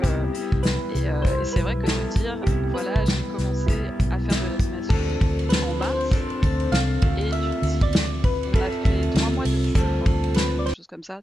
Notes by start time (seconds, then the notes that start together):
0.02 C2 C3 G3 B3 E4 G4, kick, closed hi-hat
0.33 G3 B3 E4, closed hi-hat
0.52 C2, kick
0.63 B4, snare, closed hi-hat
0.95 C2, closed hi-hat
1.22 G3 C5, kick
1.26 E4, closed hi-hat
1.53 B1 B4, kick, closed hi-hat
1.83 G3 A4, closed hi-hat
1.88 B3 E4, snare
2.16 kick, closed hi-hat
2.43 C2 C3 G3 B3 G4, kick, closed hi-hat
2.48 E4
2.74 E4 B4, closed hi-hat
2.78 G3 B3
2.96 C2, kick
3.06 snare, closed hi-hat
3.38 C2, snare, closed hi-hat
3.66 G3 B3 E4, kick, closed hi-hat
3.70 E4
4.00 B1, kick, closed hi-hat
4.30 G3 B3 E4, snare, closed hi-hat
4.59 kick, closed hi-hat
4.89 D2 D3 F3 C4 D4 A4, kick, crash
5.09 ride
5.21 D2, kick, ride
5.39 ride
5.49 B4, snare, ride
5.70 ride
5.81 C5, snare, ride
6.01 ride
6.11 F3 C4 D4 A4, kick, ride
6.30 ride
6.42 D2 C4 D4 A4, kick, ride
6.60 ride
6.72 C2 F5, snare, ride
7.02 D2 D3 A3 C4 F4 A4, kick, ride
7.21 ride
7.32 E5, ride
7.52 ride
7.62 D2, ride
7.81 D5, kick, ride
7.93 snare, ride
8.24 B4, kick, ride
8.43 ride
8.53 C4 F4 A4 E5, kick, ride
8.72 ride
8.84 D2 C4 F4 A4 E5, kick, ride
9.03 ride
9.14 D2, snare, ride
9.34 ride
9.45 C2, open hi-hat, ride
9.64 ride
9.75 D2 D3 G3 C4 F4 A4 C5, kick, hi-hat pedal, ride
10.06 D2, kick, ride
10.24 ride
10.34 B4, snare, ride
10.59 D5
10.66 C5, snare, ride